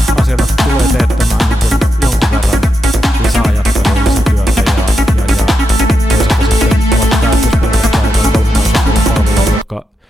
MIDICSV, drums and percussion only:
0, 0, Header, 1, 2, 480
1, 0, Start_track
1, 0, Key_signature, 3, "major"
1, 0, Tempo, 408163
1, 214, Time_signature, 4, 2, 24, 8
1, 11308, End_track
2, 0, Start_track
2, 0, Title_t, "Drums"
2, 94, Note_on_c, 9, 42, 69
2, 94, Note_on_c, 9, 60, 38
2, 95, Note_on_c, 9, 82, 86
2, 206, Note_off_c, 9, 82, 0
2, 206, Note_on_c, 9, 82, 65
2, 212, Note_off_c, 9, 42, 0
2, 212, Note_off_c, 9, 60, 0
2, 214, Note_on_c, 9, 36, 122
2, 214, Note_on_c, 9, 42, 65
2, 324, Note_off_c, 9, 82, 0
2, 331, Note_off_c, 9, 42, 0
2, 332, Note_off_c, 9, 36, 0
2, 336, Note_on_c, 9, 82, 46
2, 454, Note_off_c, 9, 82, 0
2, 454, Note_on_c, 9, 46, 108
2, 454, Note_on_c, 9, 60, 78
2, 567, Note_on_c, 9, 82, 87
2, 571, Note_off_c, 9, 46, 0
2, 571, Note_off_c, 9, 60, 0
2, 574, Note_on_c, 9, 42, 58
2, 684, Note_off_c, 9, 82, 0
2, 691, Note_off_c, 9, 42, 0
2, 694, Note_on_c, 9, 36, 114
2, 694, Note_on_c, 9, 39, 127
2, 694, Note_on_c, 9, 46, 67
2, 694, Note_on_c, 9, 82, 70
2, 812, Note_off_c, 9, 36, 0
2, 812, Note_off_c, 9, 39, 0
2, 812, Note_off_c, 9, 46, 0
2, 812, Note_off_c, 9, 82, 0
2, 814, Note_on_c, 9, 82, 40
2, 932, Note_off_c, 9, 82, 0
2, 934, Note_on_c, 9, 46, 111
2, 934, Note_on_c, 9, 60, 37
2, 1051, Note_off_c, 9, 46, 0
2, 1051, Note_off_c, 9, 60, 0
2, 1054, Note_on_c, 9, 42, 67
2, 1061, Note_on_c, 9, 82, 91
2, 1166, Note_off_c, 9, 82, 0
2, 1166, Note_on_c, 9, 82, 60
2, 1172, Note_off_c, 9, 42, 0
2, 1174, Note_on_c, 9, 36, 127
2, 1174, Note_on_c, 9, 42, 65
2, 1283, Note_off_c, 9, 82, 0
2, 1291, Note_off_c, 9, 42, 0
2, 1291, Note_on_c, 9, 82, 43
2, 1292, Note_off_c, 9, 36, 0
2, 1294, Note_on_c, 9, 60, 79
2, 1409, Note_off_c, 9, 82, 0
2, 1412, Note_off_c, 9, 60, 0
2, 1414, Note_on_c, 9, 46, 117
2, 1530, Note_on_c, 9, 82, 87
2, 1532, Note_off_c, 9, 46, 0
2, 1534, Note_on_c, 9, 42, 62
2, 1648, Note_off_c, 9, 82, 0
2, 1648, Note_on_c, 9, 82, 66
2, 1652, Note_off_c, 9, 42, 0
2, 1654, Note_on_c, 9, 36, 124
2, 1654, Note_on_c, 9, 39, 119
2, 1654, Note_on_c, 9, 42, 67
2, 1766, Note_off_c, 9, 82, 0
2, 1772, Note_off_c, 9, 36, 0
2, 1772, Note_off_c, 9, 39, 0
2, 1772, Note_off_c, 9, 42, 0
2, 1772, Note_on_c, 9, 82, 38
2, 1774, Note_on_c, 9, 60, 38
2, 1889, Note_off_c, 9, 82, 0
2, 1892, Note_off_c, 9, 60, 0
2, 1894, Note_on_c, 9, 46, 110
2, 2008, Note_on_c, 9, 82, 88
2, 2012, Note_off_c, 9, 46, 0
2, 2014, Note_on_c, 9, 42, 64
2, 2126, Note_off_c, 9, 82, 0
2, 2132, Note_off_c, 9, 42, 0
2, 2134, Note_on_c, 9, 36, 114
2, 2134, Note_on_c, 9, 42, 60
2, 2134, Note_on_c, 9, 60, 73
2, 2136, Note_on_c, 9, 82, 65
2, 2252, Note_off_c, 9, 36, 0
2, 2252, Note_off_c, 9, 42, 0
2, 2252, Note_off_c, 9, 60, 0
2, 2253, Note_off_c, 9, 82, 0
2, 2253, Note_on_c, 9, 82, 42
2, 2370, Note_off_c, 9, 82, 0
2, 2374, Note_on_c, 9, 46, 110
2, 2492, Note_off_c, 9, 46, 0
2, 2494, Note_on_c, 9, 42, 61
2, 2495, Note_on_c, 9, 82, 74
2, 2612, Note_off_c, 9, 42, 0
2, 2612, Note_off_c, 9, 82, 0
2, 2614, Note_on_c, 9, 36, 124
2, 2614, Note_on_c, 9, 39, 122
2, 2614, Note_on_c, 9, 42, 65
2, 2614, Note_on_c, 9, 60, 37
2, 2621, Note_on_c, 9, 82, 66
2, 2732, Note_off_c, 9, 36, 0
2, 2732, Note_off_c, 9, 39, 0
2, 2732, Note_off_c, 9, 42, 0
2, 2732, Note_off_c, 9, 60, 0
2, 2736, Note_off_c, 9, 82, 0
2, 2736, Note_on_c, 9, 82, 37
2, 2853, Note_off_c, 9, 82, 0
2, 2854, Note_on_c, 9, 46, 106
2, 2966, Note_on_c, 9, 82, 77
2, 2972, Note_off_c, 9, 46, 0
2, 2974, Note_on_c, 9, 42, 64
2, 2974, Note_on_c, 9, 60, 80
2, 3084, Note_off_c, 9, 82, 0
2, 3092, Note_off_c, 9, 42, 0
2, 3092, Note_off_c, 9, 60, 0
2, 3094, Note_on_c, 9, 36, 115
2, 3094, Note_on_c, 9, 42, 63
2, 3094, Note_on_c, 9, 82, 63
2, 3212, Note_off_c, 9, 36, 0
2, 3212, Note_off_c, 9, 42, 0
2, 3212, Note_off_c, 9, 82, 0
2, 3219, Note_on_c, 9, 82, 41
2, 3334, Note_on_c, 9, 46, 116
2, 3336, Note_off_c, 9, 82, 0
2, 3449, Note_on_c, 9, 82, 90
2, 3452, Note_off_c, 9, 46, 0
2, 3454, Note_on_c, 9, 42, 61
2, 3454, Note_on_c, 9, 60, 38
2, 3566, Note_off_c, 9, 82, 0
2, 3566, Note_on_c, 9, 82, 67
2, 3572, Note_off_c, 9, 42, 0
2, 3572, Note_off_c, 9, 60, 0
2, 3574, Note_on_c, 9, 36, 125
2, 3574, Note_on_c, 9, 39, 119
2, 3574, Note_on_c, 9, 42, 64
2, 3683, Note_off_c, 9, 82, 0
2, 3692, Note_off_c, 9, 36, 0
2, 3692, Note_off_c, 9, 39, 0
2, 3692, Note_off_c, 9, 42, 0
2, 3694, Note_on_c, 9, 82, 40
2, 3811, Note_off_c, 9, 82, 0
2, 3814, Note_on_c, 9, 46, 110
2, 3814, Note_on_c, 9, 60, 77
2, 3931, Note_on_c, 9, 82, 84
2, 3932, Note_off_c, 9, 46, 0
2, 3932, Note_off_c, 9, 60, 0
2, 3934, Note_on_c, 9, 42, 62
2, 4049, Note_off_c, 9, 82, 0
2, 4049, Note_on_c, 9, 82, 66
2, 4052, Note_off_c, 9, 42, 0
2, 4054, Note_on_c, 9, 36, 118
2, 4054, Note_on_c, 9, 42, 65
2, 4166, Note_off_c, 9, 82, 0
2, 4172, Note_off_c, 9, 36, 0
2, 4172, Note_off_c, 9, 42, 0
2, 4176, Note_on_c, 9, 82, 37
2, 4293, Note_off_c, 9, 82, 0
2, 4294, Note_on_c, 9, 46, 104
2, 4412, Note_off_c, 9, 46, 0
2, 4414, Note_on_c, 9, 42, 58
2, 4414, Note_on_c, 9, 60, 38
2, 4416, Note_on_c, 9, 82, 73
2, 4523, Note_off_c, 9, 82, 0
2, 4523, Note_on_c, 9, 82, 61
2, 4532, Note_off_c, 9, 42, 0
2, 4532, Note_off_c, 9, 60, 0
2, 4534, Note_on_c, 9, 36, 121
2, 4534, Note_on_c, 9, 39, 118
2, 4534, Note_on_c, 9, 46, 63
2, 4641, Note_off_c, 9, 82, 0
2, 4650, Note_on_c, 9, 82, 35
2, 4652, Note_off_c, 9, 36, 0
2, 4652, Note_off_c, 9, 39, 0
2, 4652, Note_off_c, 9, 46, 0
2, 4767, Note_off_c, 9, 82, 0
2, 4774, Note_on_c, 9, 46, 99
2, 4774, Note_on_c, 9, 60, 81
2, 4892, Note_off_c, 9, 46, 0
2, 4892, Note_off_c, 9, 60, 0
2, 4892, Note_on_c, 9, 82, 87
2, 4894, Note_on_c, 9, 42, 66
2, 5010, Note_off_c, 9, 82, 0
2, 5010, Note_on_c, 9, 82, 60
2, 5012, Note_off_c, 9, 42, 0
2, 5014, Note_on_c, 9, 36, 120
2, 5014, Note_on_c, 9, 42, 60
2, 5128, Note_off_c, 9, 82, 0
2, 5131, Note_off_c, 9, 36, 0
2, 5132, Note_off_c, 9, 42, 0
2, 5133, Note_on_c, 9, 82, 40
2, 5250, Note_off_c, 9, 82, 0
2, 5254, Note_on_c, 9, 46, 104
2, 5254, Note_on_c, 9, 60, 42
2, 5372, Note_off_c, 9, 46, 0
2, 5372, Note_off_c, 9, 60, 0
2, 5374, Note_on_c, 9, 42, 63
2, 5381, Note_on_c, 9, 82, 77
2, 5492, Note_off_c, 9, 42, 0
2, 5494, Note_off_c, 9, 82, 0
2, 5494, Note_on_c, 9, 36, 116
2, 5494, Note_on_c, 9, 39, 114
2, 5494, Note_on_c, 9, 42, 65
2, 5494, Note_on_c, 9, 82, 62
2, 5612, Note_off_c, 9, 36, 0
2, 5612, Note_off_c, 9, 39, 0
2, 5612, Note_off_c, 9, 42, 0
2, 5612, Note_off_c, 9, 82, 0
2, 5614, Note_on_c, 9, 60, 77
2, 5614, Note_on_c, 9, 82, 38
2, 5731, Note_off_c, 9, 60, 0
2, 5731, Note_off_c, 9, 82, 0
2, 5734, Note_on_c, 9, 46, 106
2, 5848, Note_on_c, 9, 82, 70
2, 5851, Note_off_c, 9, 46, 0
2, 5854, Note_on_c, 9, 42, 63
2, 5966, Note_off_c, 9, 82, 0
2, 5971, Note_off_c, 9, 42, 0
2, 5972, Note_on_c, 9, 82, 62
2, 5974, Note_on_c, 9, 36, 113
2, 5974, Note_on_c, 9, 42, 64
2, 6090, Note_off_c, 9, 82, 0
2, 6091, Note_off_c, 9, 36, 0
2, 6091, Note_off_c, 9, 42, 0
2, 6094, Note_on_c, 9, 60, 40
2, 6094, Note_on_c, 9, 82, 43
2, 6211, Note_off_c, 9, 82, 0
2, 6212, Note_off_c, 9, 60, 0
2, 6214, Note_on_c, 9, 46, 102
2, 6332, Note_off_c, 9, 46, 0
2, 6334, Note_on_c, 9, 42, 62
2, 6335, Note_on_c, 9, 82, 81
2, 6451, Note_off_c, 9, 82, 0
2, 6451, Note_on_c, 9, 82, 56
2, 6452, Note_off_c, 9, 42, 0
2, 6454, Note_on_c, 9, 36, 105
2, 6454, Note_on_c, 9, 39, 119
2, 6454, Note_on_c, 9, 42, 69
2, 6454, Note_on_c, 9, 60, 80
2, 6568, Note_off_c, 9, 82, 0
2, 6571, Note_off_c, 9, 36, 0
2, 6572, Note_off_c, 9, 39, 0
2, 6572, Note_off_c, 9, 42, 0
2, 6572, Note_off_c, 9, 60, 0
2, 6578, Note_on_c, 9, 82, 35
2, 6694, Note_on_c, 9, 46, 102
2, 6696, Note_off_c, 9, 82, 0
2, 6806, Note_on_c, 9, 82, 79
2, 6812, Note_off_c, 9, 46, 0
2, 6814, Note_on_c, 9, 42, 66
2, 6924, Note_off_c, 9, 82, 0
2, 6932, Note_off_c, 9, 42, 0
2, 6934, Note_on_c, 9, 36, 114
2, 6934, Note_on_c, 9, 42, 64
2, 6934, Note_on_c, 9, 60, 42
2, 6944, Note_on_c, 9, 82, 57
2, 7051, Note_off_c, 9, 82, 0
2, 7051, Note_on_c, 9, 82, 45
2, 7052, Note_off_c, 9, 36, 0
2, 7052, Note_off_c, 9, 42, 0
2, 7052, Note_off_c, 9, 60, 0
2, 7169, Note_off_c, 9, 82, 0
2, 7174, Note_on_c, 9, 46, 105
2, 7291, Note_on_c, 9, 82, 75
2, 7292, Note_off_c, 9, 46, 0
2, 7294, Note_on_c, 9, 42, 65
2, 7294, Note_on_c, 9, 60, 82
2, 7409, Note_off_c, 9, 82, 0
2, 7412, Note_off_c, 9, 42, 0
2, 7412, Note_off_c, 9, 60, 0
2, 7414, Note_on_c, 9, 36, 115
2, 7414, Note_on_c, 9, 39, 113
2, 7414, Note_on_c, 9, 42, 66
2, 7414, Note_on_c, 9, 82, 64
2, 7531, Note_off_c, 9, 82, 0
2, 7531, Note_on_c, 9, 82, 35
2, 7532, Note_off_c, 9, 36, 0
2, 7532, Note_off_c, 9, 39, 0
2, 7532, Note_off_c, 9, 42, 0
2, 7649, Note_off_c, 9, 82, 0
2, 7654, Note_on_c, 9, 46, 103
2, 7771, Note_off_c, 9, 46, 0
2, 7771, Note_on_c, 9, 82, 70
2, 7774, Note_on_c, 9, 42, 64
2, 7774, Note_on_c, 9, 60, 38
2, 7889, Note_off_c, 9, 82, 0
2, 7889, Note_on_c, 9, 82, 65
2, 7892, Note_off_c, 9, 42, 0
2, 7892, Note_off_c, 9, 60, 0
2, 7894, Note_on_c, 9, 36, 110
2, 7894, Note_on_c, 9, 42, 67
2, 8006, Note_off_c, 9, 82, 0
2, 8006, Note_on_c, 9, 82, 36
2, 8012, Note_off_c, 9, 36, 0
2, 8012, Note_off_c, 9, 42, 0
2, 8123, Note_off_c, 9, 82, 0
2, 8134, Note_on_c, 9, 46, 103
2, 8134, Note_on_c, 9, 60, 81
2, 8252, Note_off_c, 9, 46, 0
2, 8252, Note_off_c, 9, 60, 0
2, 8254, Note_on_c, 9, 42, 59
2, 8256, Note_on_c, 9, 82, 80
2, 8372, Note_off_c, 9, 42, 0
2, 8374, Note_off_c, 9, 82, 0
2, 8374, Note_on_c, 9, 36, 108
2, 8374, Note_on_c, 9, 39, 116
2, 8374, Note_on_c, 9, 46, 60
2, 8377, Note_on_c, 9, 82, 68
2, 8489, Note_off_c, 9, 82, 0
2, 8489, Note_on_c, 9, 82, 39
2, 8492, Note_off_c, 9, 36, 0
2, 8492, Note_off_c, 9, 39, 0
2, 8492, Note_off_c, 9, 46, 0
2, 8607, Note_off_c, 9, 82, 0
2, 8614, Note_on_c, 9, 46, 98
2, 8614, Note_on_c, 9, 60, 42
2, 8732, Note_off_c, 9, 46, 0
2, 8732, Note_off_c, 9, 60, 0
2, 8734, Note_on_c, 9, 42, 67
2, 8737, Note_on_c, 9, 82, 81
2, 8847, Note_off_c, 9, 82, 0
2, 8847, Note_on_c, 9, 82, 57
2, 8852, Note_off_c, 9, 42, 0
2, 8854, Note_on_c, 9, 36, 106
2, 8854, Note_on_c, 9, 42, 70
2, 8965, Note_off_c, 9, 82, 0
2, 8972, Note_off_c, 9, 36, 0
2, 8972, Note_off_c, 9, 42, 0
2, 8974, Note_on_c, 9, 60, 81
2, 8976, Note_on_c, 9, 82, 37
2, 9092, Note_off_c, 9, 60, 0
2, 9094, Note_off_c, 9, 82, 0
2, 9094, Note_on_c, 9, 46, 107
2, 9212, Note_off_c, 9, 46, 0
2, 9214, Note_on_c, 9, 42, 70
2, 9220, Note_on_c, 9, 82, 84
2, 9328, Note_off_c, 9, 82, 0
2, 9328, Note_on_c, 9, 82, 59
2, 9332, Note_off_c, 9, 42, 0
2, 9334, Note_on_c, 9, 36, 108
2, 9334, Note_on_c, 9, 39, 114
2, 9334, Note_on_c, 9, 42, 68
2, 9446, Note_off_c, 9, 82, 0
2, 9452, Note_off_c, 9, 36, 0
2, 9452, Note_off_c, 9, 39, 0
2, 9452, Note_off_c, 9, 42, 0
2, 9454, Note_on_c, 9, 60, 41
2, 9458, Note_on_c, 9, 82, 40
2, 9572, Note_off_c, 9, 60, 0
2, 9574, Note_on_c, 9, 46, 102
2, 9575, Note_off_c, 9, 82, 0
2, 9692, Note_off_c, 9, 46, 0
2, 9693, Note_on_c, 9, 82, 77
2, 9694, Note_on_c, 9, 42, 69
2, 9811, Note_off_c, 9, 82, 0
2, 9812, Note_off_c, 9, 42, 0
2, 9814, Note_on_c, 9, 36, 120
2, 9814, Note_on_c, 9, 42, 65
2, 9814, Note_on_c, 9, 60, 81
2, 9819, Note_on_c, 9, 82, 65
2, 9932, Note_off_c, 9, 36, 0
2, 9932, Note_off_c, 9, 42, 0
2, 9932, Note_off_c, 9, 60, 0
2, 9934, Note_off_c, 9, 82, 0
2, 9934, Note_on_c, 9, 82, 39
2, 10052, Note_off_c, 9, 82, 0
2, 10054, Note_on_c, 9, 46, 102
2, 10172, Note_off_c, 9, 46, 0
2, 10174, Note_on_c, 9, 42, 61
2, 10181, Note_on_c, 9, 82, 81
2, 10292, Note_off_c, 9, 42, 0
2, 10294, Note_on_c, 9, 36, 116
2, 10294, Note_on_c, 9, 39, 124
2, 10294, Note_on_c, 9, 42, 72
2, 10294, Note_on_c, 9, 60, 40
2, 10299, Note_off_c, 9, 82, 0
2, 10302, Note_on_c, 9, 82, 71
2, 10412, Note_off_c, 9, 36, 0
2, 10412, Note_off_c, 9, 39, 0
2, 10412, Note_off_c, 9, 42, 0
2, 10412, Note_off_c, 9, 60, 0
2, 10419, Note_off_c, 9, 82, 0
2, 10420, Note_on_c, 9, 82, 41
2, 10534, Note_on_c, 9, 46, 96
2, 10537, Note_off_c, 9, 82, 0
2, 10652, Note_off_c, 9, 46, 0
2, 10654, Note_on_c, 9, 42, 73
2, 10654, Note_on_c, 9, 60, 82
2, 10654, Note_on_c, 9, 82, 76
2, 10768, Note_off_c, 9, 82, 0
2, 10768, Note_on_c, 9, 82, 58
2, 10772, Note_off_c, 9, 42, 0
2, 10772, Note_off_c, 9, 60, 0
2, 10774, Note_on_c, 9, 36, 112
2, 10774, Note_on_c, 9, 42, 67
2, 10886, Note_off_c, 9, 82, 0
2, 10892, Note_off_c, 9, 36, 0
2, 10892, Note_off_c, 9, 42, 0
2, 10894, Note_on_c, 9, 46, 59
2, 10895, Note_on_c, 9, 82, 40
2, 11012, Note_off_c, 9, 46, 0
2, 11013, Note_off_c, 9, 82, 0
2, 11015, Note_on_c, 9, 46, 107
2, 11128, Note_on_c, 9, 82, 81
2, 11132, Note_off_c, 9, 46, 0
2, 11135, Note_on_c, 9, 42, 71
2, 11135, Note_on_c, 9, 60, 41
2, 11245, Note_off_c, 9, 82, 0
2, 11252, Note_off_c, 9, 42, 0
2, 11252, Note_off_c, 9, 60, 0
2, 11308, End_track
0, 0, End_of_file